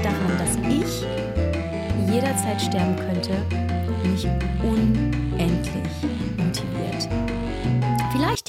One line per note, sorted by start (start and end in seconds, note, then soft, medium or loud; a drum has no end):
0.00 0.42 E2 loud
0.00 0.22 E3 medium
0.00 0.13 A3 loud
0.00 0.22 E4 loud
0.00 0.22 E5 medium
0.10 0.28 G3 loud
0.10 cowbell loud
0.10 high bongo medium
0.10 high timbale medium
0.10 low agogo medium
0.10 long guiro medium
0.21 low timbale medium
0.28 0.39 C3 loud
0.28 0.58 G3 medium
0.28 0.58 G4 medium
0.28 0.58 A4 medium
0.28 high bongo medium
0.28 high conga soft
0.45 1.30 A1 loud
0.45 cowbell medium
0.45 low bongo medium
0.45 high conga medium
0.45 low timbale medium
0.45 low agogo medium
0.45 short guiro medium
0.57 low timbale medium
0.63 0.79 E3 medium
0.63 0.79 E4 medium
0.63 0.79 E5 medium
0.63 low bongo medium
0.63 high conga medium
0.63 low agogo loud
0.63 short guiro medium
0.63 claves medium
0.70 low timbale medium
0.81 0.99 B2 medium
0.81 0.97 E3 medium
0.81 0.97 E4 medium
0.81 1.01 B4 medium
0.81 0.97 E5 medium
0.81 high bongo medium
0.81 high timbale medium
0.81 long guiro medium
1.00 1.34 C3 medium
1.00 1.30 G3 medium
1.00 1.30 G4 medium
1.00 1.30 A4 medium
1.00 1.38 C5 medium
1.00 high bongo soft
1.18 high bongo medium
1.18 high conga medium
1.18 high timbale medium
1.18 short guiro medium
1.18 claves medium
1.35 1.86 E2 medium
1.35 1.53 D3 medium
1.35 1.51 E3 medium
1.35 1.51 E4 medium
1.35 1.53 D5 medium
1.35 1.51 E5 medium
1.35 high bongo soft
1.35 high conga soft
1.35 short guiro medium
1.53 1.69 E3 medium
1.53 1.71 E3 medium
1.53 1.69 E4 medium
1.53 1.69 E5 medium
1.53 1.71 E5 loud
1.53 high bongo medium
1.53 high conga soft
1.53 low conga medium
1.53 high timbale medium
1.53 long guiro medium
1.53 claves medium
1.72 2.05 E3 medium
1.72 2.01 G3 medium
1.72 2.02 G4 medium
1.72 2.02 A4 medium
1.72 2.06 E5 medium
1.72 high bongo soft
1.72 high conga soft
1.89 2.73 G2 medium
1.89 high bongo soft
1.89 low bongo medium
1.89 high conga medium
1.89 high timbale medium
1.89 low timbale medium
1.89 short guiro medium
2.08 2.37 F3 medium
2.08 2.76 G3 medium
2.08 2.38 F4 medium
2.08 2.38 F5 medium
2.08 2.82 G5 loud
2.08 high timbale medium
2.08 short guiro medium
2.26 high bongo medium
2.26 high conga soft
2.26 high timbale medium
2.26 long guiro medium
2.26 claves medium
2.44 2.58 A#3 medium
2.44 2.59 A#4 medium
2.44 2.59 D5 medium
2.44 high bongo soft
2.44 high conga soft
2.61 2.76 F3 medium
2.61 2.76 F4 medium
2.61 2.77 F5 medium
2.61 high bongo medium
2.61 high conga medium
2.61 high timbale medium
2.61 short guiro medium
2.79 3.29 F#2 medium
2.79 3.13 D#3 medium
2.79 3.09 F#3 medium
2.79 3.09 F#4 medium
2.79 3.13 D#5 medium
2.79 3.09 F#5 medium
2.79 high bongo soft
2.79 high timbale medium
2.79 short guiro medium
2.79 claves medium
2.97 high bongo medium
2.97 high conga soft
2.97 long guiro medium
3.15 3.45 A#3 medium
3.15 3.45 A#4 medium
3.15 3.45 C#5 medium
3.15 high bongo soft
3.15 high timbale medium
3.32 4.17 F2 medium
3.32 high bongo soft
3.32 low bongo medium
3.32 high conga soft
3.32 high timbale medium
3.32 low timbale medium
3.32 short guiro medium
3.51 3.66 F3 medium
3.51 3.66 F4 medium
3.51 3.66 F5 medium
3.51 high conga medium
3.51 high timbale medium
3.51 short guiro medium
3.51 claves medium
3.69 3.84 F3 medium
3.69 3.84 F4 medium
3.69 3.84 F5 medium
3.69 high bongo medium
3.69 high conga soft
3.69 high timbale medium
3.69 long guiro medium
3.87 4.17 A3 medium
3.87 4.17 A4 medium
3.87 4.17 C5 medium
3.87 high bongo soft
4.05 high bongo medium
4.05 high conga medium
4.05 high timbale medium
4.05 short guiro medium
4.05 claves medium
4.22 4.73 C2 medium
4.22 4.38 F3 medium
4.22 4.38 F4 medium
4.22 4.38 F5 medium
4.22 high bongo soft
4.22 high conga soft
4.22 short guiro medium
4.41 4.56 F3 medium
4.41 4.56 F4 medium
4.41 4.56 F5 medium
4.41 high bongo medium
4.41 high conga soft
4.41 low conga medium
4.41 high timbale loud
4.41 long guiro medium
4.41 claves medium
4.59 4.89 A3 medium
4.59 4.89 A4 medium
4.59 4.89 C5 medium
4.59 high bongo soft
4.59 high conga soft
4.76 5.61 B1 medium
4.76 high bongo soft
4.76 low bongo medium
4.76 high conga medium
4.76 high timbale medium
4.76 low timbale medium
4.76 short guiro medium
4.95 5.24 D3 medium
4.95 5.25 D4 medium
4.95 5.25 D5 medium
4.95 high conga medium
4.95 high timbale medium
4.95 short guiro medium
5.13 high bongo medium
5.13 high timbale medium
5.13 long guiro medium
5.13 claves medium
5.31 5.46 F#3 medium
5.31 5.46 F#4 medium
5.31 5.46 A4 medium
5.31 high bongo soft
5.31 high conga soft
5.48 5.64 D3 medium
5.48 5.64 D4 medium
5.48 5.64 D5 medium
5.48 high bongo medium
5.48 high conga loud
5.48 high timbale medium
5.48 short guiro medium
5.66 6.17 E2 medium
5.66 5.96 D3 medium
5.66 5.97 D4 medium
5.66 5.97 D5 medium
5.66 high bongo soft
5.66 high conga medium
5.66 high timbale medium
5.66 short guiro medium
5.66 claves medium
5.85 high bongo medium
5.85 long guiro medium
6.02 6.32 G#3 medium
6.02 6.33 G#4 medium
6.02 6.33 B4 medium
6.02 high bongo soft
6.02 high conga medium
6.02 high timbale medium
6.20 7.04 A1 medium
6.20 high bongo soft
6.20 low bongo medium
6.20 low conga medium
6.20 short guiro medium
6.38 6.54 C3 medium
6.38 6.54 C4 medium
6.38 6.54 C5 medium
6.38 low conga medium
6.38 low timbale medium
6.38 short guiro medium
6.38 claves medium
6.57 6.71 C3 medium
6.57 6.72 C4 medium
6.57 6.72 C5 medium
6.57 high bongo medium
6.57 high timbale medium
6.57 long guiro medium
6.74 7.04 E3 medium
6.74 6.82 F3 medium
6.74 7.04 E4 medium
6.74 7.04 G4 medium
6.74 6.83 F5 medium
6.74 high bongo soft
6.74 high conga soft
6.92 7.09 E3 medium
6.92 7.10 E5 medium
6.92 high bongo medium
6.92 high conga medium
6.92 high timbale medium
6.92 short guiro medium
6.92 claves medium
7.10 7.60 F#1 medium
7.10 7.25 A#2 medium
7.10 7.44 E3 medium
7.10 7.25 A#3 medium
7.10 7.25 A#4 medium
7.10 7.44 E5 medium
7.10 high bongo soft
7.10 short guiro medium
7.28 7.43 A#2 medium
7.28 7.43 A#3 medium
7.28 7.43 A#4 medium
7.28 high bongo medium
7.28 high conga soft
7.28 low conga medium
7.28 high timbale loud
7.28 long guiro medium
7.28 claves medium
7.46 7.76 C#3 medium
7.46 7.79 F#3 medium
7.46 7.76 C#4 medium
7.46 7.76 E4 medium
7.46 7.80 F#5 medium
7.46 high bongo soft
7.46 high conga soft
7.63 8.35 B1 medium
7.63 high bongo soft
7.63 low bongo medium
7.63 high conga medium
7.63 high timbale medium
7.63 low timbale medium
7.63 short guiro medium
7.81 8.12 B2 medium
7.81 7.98 G#3 medium
7.81 8.12 B3 medium
7.81 8.12 B4 medium
7.81 8.00 G#5 medium
7.81 high conga medium
7.81 high timbale medium
7.81 short guiro medium
7.99 8.35 B3 loud
7.99 8.35 B5 medium
7.99 high bongo medium
7.99 high timbale medium
7.99 long guiro medium
7.99 claves medium
8.18 8.33 D3 medium
8.18 8.33 D4 medium
8.18 8.33 F4 medium
8.18 high bongo soft
8.18 high conga soft